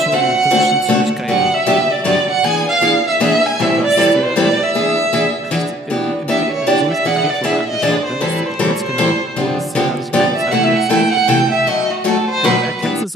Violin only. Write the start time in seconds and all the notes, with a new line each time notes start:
Already playing: E5
0.14 F#5
1.30 F#5
1.54 E5
1.92 D5
2.06 D5
2.31 F#5
2.44 G#5
2.69 F5
3.07 E5
3.23 E5
3.46 G#5
3.62 E5
3.84 D5
4.16 B4
4.23 C5
4.39 D5
4.63 E5
6.29 E5
6.52 C#5
6.68 D5
6.91 E5
7.07 F#5
7.30 D5
7.45 E5
7.69 D#5
7.83 D5
8.05 C5
8.21 B4
8.46 C5
8.60 C#5
8.83 C5
10.14 D5
10.36 E5
10.51 F#5
10.64 E5
10.76 F#5
10.90 G5
11.13 F#5
11.28 G5
11.52 E5
11.67 D#5
11.90 F#4
12.07 A4
12.29 C5
12.45 B4